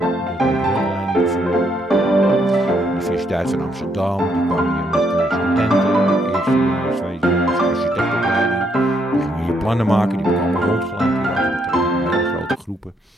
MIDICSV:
0, 0, Header, 1, 2, 480
1, 0, Start_track
1, 0, Key_signature, -1, "major"
1, 0, Tempo, 378788
1, 1456, Time_signature, 4, 2, 24, 8
1, 15916, End_track
2, 0, Start_track
2, 0, Title_t, "Honky-tonk piano"
2, 0, Program_c, 0, 3
2, 0, Control_c, 0, 64, 127
2, 27, Control_c, 0, 64, 0
2, 29, Note_on_c, 0, 81, 76
2, 32, Note_on_c, 0, 53, 38
2, 42, Note_on_c, 0, 57, 45
2, 43, Note_on_c, 0, 72, 61
2, 45, Note_on_c, 0, 60, 42
2, 45, Note_on_c, 0, 77, 55
2, 291, Note_off_c, 0, 53, 0
2, 299, Note_off_c, 0, 57, 0
2, 300, Note_off_c, 0, 60, 0
2, 318, Note_off_c, 0, 77, 0
2, 323, Note_off_c, 0, 72, 0
2, 337, Note_off_c, 0, 81, 0
2, 337, Note_on_c, 0, 77, 70
2, 497, Note_off_c, 0, 77, 0
2, 503, Note_on_c, 0, 36, 60
2, 503, Note_on_c, 0, 79, 95
2, 511, Note_on_c, 0, 48, 78
2, 519, Note_on_c, 0, 76, 66
2, 520, Note_on_c, 0, 72, 71
2, 720, Control_c, 0, 64, 127
2, 802, Note_off_c, 0, 72, 0
2, 802, Note_off_c, 0, 76, 0
2, 813, Note_on_c, 0, 81, 92
2, 815, Note_off_c, 0, 79, 0
2, 908, Note_off_c, 0, 36, 0
2, 913, Note_off_c, 0, 48, 0
2, 957, Note_on_c, 0, 82, 72
2, 963, Note_on_c, 0, 52, 37
2, 967, Note_on_c, 0, 60, 45
2, 975, Note_on_c, 0, 76, 62
2, 976, Note_off_c, 0, 81, 0
2, 977, Note_on_c, 0, 55, 42
2, 977, Note_on_c, 0, 79, 65
2, 993, Control_c, 0, 64, 0
2, 1231, Note_off_c, 0, 52, 0
2, 1234, Note_off_c, 0, 60, 0
2, 1241, Note_off_c, 0, 55, 0
2, 1347, Note_off_c, 0, 76, 0
2, 1347, Note_off_c, 0, 79, 0
2, 1366, Note_off_c, 0, 82, 0
2, 1371, Note_on_c, 0, 79, 76
2, 1454, Note_on_c, 0, 69, 84
2, 1455, Note_off_c, 0, 79, 0
2, 1462, Note_on_c, 0, 41, 78
2, 1462, Note_on_c, 0, 53, 65
2, 1467, Note_on_c, 0, 60, 60
2, 1468, Note_on_c, 0, 65, 65
2, 1690, Control_c, 0, 64, 127
2, 1834, Note_off_c, 0, 60, 0
2, 1834, Note_off_c, 0, 65, 0
2, 1853, Note_on_c, 0, 72, 71
2, 1855, Note_off_c, 0, 69, 0
2, 1870, Note_off_c, 0, 41, 0
2, 1870, Note_off_c, 0, 53, 0
2, 1935, Note_on_c, 0, 77, 74
2, 1936, Note_off_c, 0, 72, 0
2, 1946, Note_on_c, 0, 57, 39
2, 1947, Note_on_c, 0, 53, 38
2, 1955, Note_on_c, 0, 69, 65
2, 1955, Note_on_c, 0, 72, 63
2, 1956, Note_on_c, 0, 60, 46
2, 1958, Control_c, 0, 64, 0
2, 2209, Note_off_c, 0, 57, 0
2, 2210, Note_off_c, 0, 53, 0
2, 2216, Note_off_c, 0, 60, 0
2, 2396, Note_off_c, 0, 69, 0
2, 2396, Note_off_c, 0, 72, 0
2, 2412, Note_on_c, 0, 31, 66
2, 2412, Note_on_c, 0, 43, 84
2, 2414, Note_on_c, 0, 74, 93
2, 2419, Note_off_c, 0, 77, 0
2, 2422, Note_on_c, 0, 53, 50
2, 2426, Note_on_c, 0, 55, 50
2, 2428, Note_on_c, 0, 67, 70
2, 2433, Note_on_c, 0, 71, 64
2, 2436, Note_on_c, 0, 59, 43
2, 2664, Control_c, 0, 64, 127
2, 2687, Note_off_c, 0, 53, 0
2, 2689, Note_off_c, 0, 55, 0
2, 2697, Note_off_c, 0, 59, 0
2, 2796, Note_off_c, 0, 67, 0
2, 2799, Note_off_c, 0, 71, 0
2, 2817, Note_off_c, 0, 74, 0
2, 2822, Note_on_c, 0, 72, 78
2, 2825, Note_off_c, 0, 31, 0
2, 2825, Note_off_c, 0, 43, 0
2, 2903, Note_off_c, 0, 72, 0
2, 2908, Note_on_c, 0, 36, 63
2, 2908, Note_on_c, 0, 55, 38
2, 2908, Note_on_c, 0, 74, 80
2, 2910, Note_on_c, 0, 48, 68
2, 2914, Note_on_c, 0, 58, 36
2, 2916, Control_c, 0, 64, 0
2, 2924, Note_on_c, 0, 60, 42
2, 3151, Control_c, 0, 64, 127
2, 3171, Note_off_c, 0, 55, 0
2, 3176, Note_off_c, 0, 58, 0
2, 3183, Note_off_c, 0, 60, 0
2, 3215, Note_on_c, 0, 76, 68
2, 3222, Note_off_c, 0, 74, 0
2, 3315, Note_off_c, 0, 36, 0
2, 3316, Note_off_c, 0, 48, 0
2, 3382, Note_off_c, 0, 76, 0
2, 3391, Note_on_c, 0, 77, 72
2, 3395, Control_c, 0, 64, 0
2, 3399, Note_on_c, 0, 53, 61
2, 3401, Note_on_c, 0, 41, 59
2, 3409, Note_on_c, 0, 69, 58
2, 3409, Note_on_c, 0, 72, 59
2, 3632, Control_c, 0, 64, 127
2, 3802, Note_off_c, 0, 53, 0
2, 3803, Note_off_c, 0, 41, 0
2, 3877, Control_c, 0, 64, 0
2, 3877, Note_on_c, 0, 53, 36
2, 3878, Note_on_c, 0, 57, 33
2, 3889, Note_on_c, 0, 60, 37
2, 4139, Note_off_c, 0, 53, 0
2, 4140, Note_off_c, 0, 57, 0
2, 4147, Note_off_c, 0, 60, 0
2, 4361, Note_on_c, 0, 36, 57
2, 4364, Note_on_c, 0, 48, 58
2, 4764, Note_off_c, 0, 36, 0
2, 4766, Note_off_c, 0, 48, 0
2, 4790, Note_off_c, 0, 69, 0
2, 4790, Note_off_c, 0, 72, 0
2, 4824, Note_on_c, 0, 53, 35
2, 4832, Note_off_c, 0, 77, 0
2, 4836, Note_on_c, 0, 57, 31
2, 4838, Note_on_c, 0, 60, 42
2, 5090, Note_off_c, 0, 53, 0
2, 5098, Note_off_c, 0, 57, 0
2, 5100, Note_off_c, 0, 60, 0
2, 5307, Note_on_c, 0, 29, 60
2, 5307, Note_on_c, 0, 41, 66
2, 5308, Note_on_c, 0, 81, 75
2, 5320, Note_on_c, 0, 69, 57
2, 5324, Note_on_c, 0, 77, 56
2, 5543, Control_c, 0, 64, 127
2, 5686, Note_off_c, 0, 69, 0
2, 5687, Note_off_c, 0, 77, 0
2, 5692, Note_off_c, 0, 41, 0
2, 5693, Note_off_c, 0, 29, 0
2, 5707, Note_off_c, 0, 81, 0
2, 5712, Note_on_c, 0, 84, 71
2, 5792, Note_off_c, 0, 84, 0
2, 5798, Note_on_c, 0, 36, 73
2, 5802, Note_on_c, 0, 89, 78
2, 5808, Control_c, 0, 64, 0
2, 5813, Note_on_c, 0, 84, 68
2, 5816, Note_on_c, 0, 77, 61
2, 6184, Note_off_c, 0, 36, 0
2, 6249, Note_off_c, 0, 84, 0
2, 6251, Note_off_c, 0, 77, 0
2, 6251, Note_on_c, 0, 60, 46
2, 6251, Note_on_c, 0, 86, 101
2, 6253, Note_on_c, 0, 53, 49
2, 6264, Note_on_c, 0, 57, 47
2, 6267, Note_on_c, 0, 74, 81
2, 6276, Note_off_c, 0, 89, 0
2, 6520, Note_off_c, 0, 60, 0
2, 6522, Note_off_c, 0, 53, 0
2, 6530, Note_off_c, 0, 57, 0
2, 6563, Note_off_c, 0, 74, 0
2, 6569, Note_on_c, 0, 88, 79
2, 6577, Note_off_c, 0, 86, 0
2, 6589, Note_on_c, 0, 76, 62
2, 6724, Note_on_c, 0, 89, 89
2, 6735, Note_on_c, 0, 41, 76
2, 6736, Note_on_c, 0, 29, 76
2, 6741, Note_off_c, 0, 76, 0
2, 6742, Note_off_c, 0, 88, 0
2, 6747, Note_on_c, 0, 77, 66
2, 7042, Note_off_c, 0, 77, 0
2, 7053, Note_off_c, 0, 89, 0
2, 7056, Note_on_c, 0, 88, 94
2, 7070, Note_on_c, 0, 76, 81
2, 7126, Note_off_c, 0, 29, 0
2, 7126, Note_off_c, 0, 41, 0
2, 7221, Note_off_c, 0, 76, 0
2, 7225, Note_off_c, 0, 88, 0
2, 7230, Note_on_c, 0, 31, 82
2, 7231, Note_on_c, 0, 43, 90
2, 7231, Note_on_c, 0, 86, 98
2, 7244, Note_on_c, 0, 74, 80
2, 7464, Control_c, 0, 64, 127
2, 7532, Note_off_c, 0, 74, 0
2, 7533, Note_on_c, 0, 83, 85
2, 7547, Note_off_c, 0, 86, 0
2, 7553, Note_on_c, 0, 71, 64
2, 7638, Note_off_c, 0, 31, 0
2, 7639, Note_off_c, 0, 43, 0
2, 7703, Note_off_c, 0, 71, 0
2, 7704, Note_off_c, 0, 83, 0
2, 7704, Note_on_c, 0, 53, 54
2, 7706, Note_on_c, 0, 86, 88
2, 7712, Note_on_c, 0, 59, 45
2, 7717, Note_on_c, 0, 74, 75
2, 7720, Note_on_c, 0, 62, 54
2, 7730, Control_c, 0, 64, 0
2, 7970, Note_off_c, 0, 53, 0
2, 7976, Note_off_c, 0, 59, 0
2, 7981, Note_off_c, 0, 62, 0
2, 8008, Note_off_c, 0, 74, 0
2, 8024, Note_off_c, 0, 86, 0
2, 8034, Note_on_c, 0, 88, 100
2, 8040, Note_on_c, 0, 76, 70
2, 8040, Note_on_c, 0, 84, 76
2, 8197, Note_on_c, 0, 48, 93
2, 8198, Note_on_c, 0, 36, 76
2, 8422, Control_c, 0, 64, 127
2, 8602, Note_off_c, 0, 48, 0
2, 8603, Note_off_c, 0, 36, 0
2, 8663, Note_on_c, 0, 58, 49
2, 8671, Note_on_c, 0, 62, 52
2, 8672, Note_on_c, 0, 60, 54
2, 8690, Control_c, 0, 64, 0
2, 8929, Note_off_c, 0, 58, 0
2, 8935, Note_off_c, 0, 60, 0
2, 8935, Note_off_c, 0, 62, 0
2, 8942, Note_off_c, 0, 84, 0
2, 8943, Note_off_c, 0, 76, 0
2, 8990, Note_off_c, 0, 88, 0
2, 9159, Note_on_c, 0, 41, 83
2, 9162, Note_on_c, 0, 53, 94
2, 9162, Note_on_c, 0, 89, 108
2, 9180, Note_on_c, 0, 77, 81
2, 9371, Control_c, 0, 64, 127
2, 9460, Note_off_c, 0, 77, 0
2, 9472, Note_off_c, 0, 89, 0
2, 9473, Note_on_c, 0, 84, 86
2, 9497, Note_on_c, 0, 72, 64
2, 9563, Note_off_c, 0, 41, 0
2, 9565, Note_off_c, 0, 53, 0
2, 9623, Note_on_c, 0, 86, 93
2, 9627, Note_on_c, 0, 60, 53
2, 9628, Note_on_c, 0, 57, 54
2, 9633, Note_off_c, 0, 84, 0
2, 9635, Note_off_c, 0, 72, 0
2, 9640, Note_on_c, 0, 65, 54
2, 9640, Note_on_c, 0, 74, 70
2, 9649, Control_c, 0, 64, 0
2, 9892, Note_off_c, 0, 60, 0
2, 9893, Note_off_c, 0, 57, 0
2, 9901, Note_off_c, 0, 65, 0
2, 10005, Note_off_c, 0, 74, 0
2, 10024, Note_off_c, 0, 86, 0
2, 10029, Note_on_c, 0, 88, 73
2, 10110, Note_off_c, 0, 88, 0
2, 10114, Note_on_c, 0, 34, 74
2, 10122, Note_on_c, 0, 46, 96
2, 10122, Note_on_c, 0, 89, 106
2, 10134, Note_on_c, 0, 77, 83
2, 10341, Control_c, 0, 64, 127
2, 10416, Note_off_c, 0, 77, 0
2, 10425, Note_on_c, 0, 91, 94
2, 10431, Note_off_c, 0, 89, 0
2, 10449, Note_on_c, 0, 79, 78
2, 10520, Note_off_c, 0, 34, 0
2, 10524, Note_off_c, 0, 46, 0
2, 10559, Note_off_c, 0, 91, 0
2, 10578, Note_on_c, 0, 91, 98
2, 10584, Note_off_c, 0, 79, 0
2, 10585, Note_on_c, 0, 62, 44
2, 10586, Note_on_c, 0, 58, 43
2, 10602, Note_on_c, 0, 65, 52
2, 10603, Note_on_c, 0, 79, 78
2, 10608, Control_c, 0, 64, 0
2, 10850, Note_off_c, 0, 58, 0
2, 10850, Note_off_c, 0, 62, 0
2, 10862, Note_off_c, 0, 65, 0
2, 10890, Note_off_c, 0, 79, 0
2, 10899, Note_off_c, 0, 91, 0
2, 10908, Note_on_c, 0, 89, 70
2, 10918, Note_on_c, 0, 77, 54
2, 11064, Note_off_c, 0, 77, 0
2, 11070, Note_off_c, 0, 89, 0
2, 11073, Note_on_c, 0, 88, 81
2, 11079, Note_on_c, 0, 48, 75
2, 11081, Note_on_c, 0, 36, 65
2, 11088, Note_on_c, 0, 76, 57
2, 11089, Note_on_c, 0, 84, 65
2, 11303, Control_c, 0, 64, 127
2, 11482, Note_off_c, 0, 48, 0
2, 11483, Note_off_c, 0, 36, 0
2, 11559, Note_on_c, 0, 50, 61
2, 11563, Note_on_c, 0, 38, 57
2, 11565, Control_c, 0, 64, 0
2, 11914, Note_off_c, 0, 50, 0
2, 11917, Note_off_c, 0, 38, 0
2, 12015, Note_on_c, 0, 40, 63
2, 12025, Note_on_c, 0, 52, 63
2, 12378, Note_off_c, 0, 40, 0
2, 12385, Note_off_c, 0, 52, 0
2, 12505, Note_on_c, 0, 55, 55
2, 12507, Note_on_c, 0, 43, 58
2, 12779, Note_off_c, 0, 76, 0
2, 12780, Note_off_c, 0, 84, 0
2, 12823, Note_off_c, 0, 88, 0
2, 12864, Note_off_c, 0, 55, 0
2, 12865, Note_off_c, 0, 43, 0
2, 12982, Note_on_c, 0, 81, 80
2, 12989, Note_on_c, 0, 53, 71
2, 12993, Note_on_c, 0, 41, 76
2, 13001, Note_on_c, 0, 69, 64
2, 13001, Note_on_c, 0, 77, 63
2, 13208, Control_c, 0, 64, 127
2, 13362, Note_off_c, 0, 69, 0
2, 13362, Note_off_c, 0, 77, 0
2, 13377, Note_on_c, 0, 84, 64
2, 13380, Note_off_c, 0, 81, 0
2, 13394, Note_off_c, 0, 53, 0
2, 13396, Note_off_c, 0, 41, 0
2, 13444, Note_off_c, 0, 84, 0
2, 13453, Note_on_c, 0, 60, 43
2, 13453, Note_on_c, 0, 89, 83
2, 13454, Note_on_c, 0, 57, 39
2, 13457, Note_on_c, 0, 77, 65
2, 13462, Note_on_c, 0, 65, 53
2, 13463, Note_on_c, 0, 84, 59
2, 13480, Control_c, 0, 64, 0
2, 13719, Note_off_c, 0, 60, 0
2, 13720, Note_off_c, 0, 57, 0
2, 13726, Note_off_c, 0, 65, 0
2, 13905, Note_off_c, 0, 77, 0
2, 13908, Note_off_c, 0, 84, 0
2, 13936, Note_off_c, 0, 89, 0
2, 13936, Note_on_c, 0, 88, 100
2, 13940, Note_on_c, 0, 48, 75
2, 13946, Note_on_c, 0, 36, 73
2, 13956, Note_on_c, 0, 76, 73
2, 14182, Control_c, 0, 64, 127
2, 14242, Note_off_c, 0, 76, 0
2, 14251, Note_on_c, 0, 89, 99
2, 14253, Note_off_c, 0, 88, 0
2, 14268, Note_on_c, 0, 77, 70
2, 14347, Note_off_c, 0, 48, 0
2, 14350, Note_off_c, 0, 36, 0
2, 14400, Note_on_c, 0, 91, 92
2, 14408, Note_on_c, 0, 58, 45
2, 14409, Note_on_c, 0, 60, 51
2, 14413, Note_on_c, 0, 79, 72
2, 14414, Note_on_c, 0, 88, 59
2, 14415, Note_off_c, 0, 77, 0
2, 14417, Note_off_c, 0, 89, 0
2, 14422, Note_on_c, 0, 64, 43
2, 14433, Control_c, 0, 64, 0
2, 14674, Note_off_c, 0, 58, 0
2, 14675, Note_off_c, 0, 60, 0
2, 14684, Note_off_c, 0, 64, 0
2, 14785, Note_off_c, 0, 79, 0
2, 14785, Note_off_c, 0, 88, 0
2, 14806, Note_off_c, 0, 91, 0
2, 14811, Note_on_c, 0, 88, 84
2, 14867, Note_on_c, 0, 84, 100
2, 14869, Note_on_c, 0, 53, 80
2, 14876, Note_on_c, 0, 41, 74
2, 14880, Note_on_c, 0, 72, 67
2, 14884, Note_on_c, 0, 81, 73
2, 14895, Note_off_c, 0, 88, 0
2, 15146, Control_c, 0, 64, 127
2, 15257, Note_off_c, 0, 72, 0
2, 15259, Note_off_c, 0, 81, 0
2, 15279, Note_off_c, 0, 84, 0
2, 15284, Note_on_c, 0, 88, 73
2, 15288, Note_off_c, 0, 53, 0
2, 15292, Note_off_c, 0, 41, 0
2, 15361, Note_on_c, 0, 93, 101
2, 15365, Note_on_c, 0, 57, 49
2, 15367, Note_on_c, 0, 81, 67
2, 15369, Note_on_c, 0, 89, 73
2, 15371, Note_off_c, 0, 88, 0
2, 15373, Note_on_c, 0, 60, 56
2, 15374, Note_on_c, 0, 65, 55
2, 15385, Control_c, 0, 64, 0
2, 15631, Note_off_c, 0, 57, 0
2, 15636, Note_off_c, 0, 60, 0
2, 15637, Note_off_c, 0, 65, 0
2, 15815, Note_off_c, 0, 81, 0
2, 15816, Note_off_c, 0, 89, 0
2, 15836, Note_on_c, 0, 91, 116
2, 15839, Note_on_c, 0, 36, 84
2, 15844, Note_on_c, 0, 48, 101
2, 15846, Note_off_c, 0, 93, 0
2, 15861, Note_on_c, 0, 79, 90
2, 15916, Note_off_c, 0, 36, 0
2, 15916, Note_off_c, 0, 48, 0
2, 15916, Note_off_c, 0, 79, 0
2, 15916, Note_off_c, 0, 91, 0
2, 15916, End_track
0, 0, End_of_file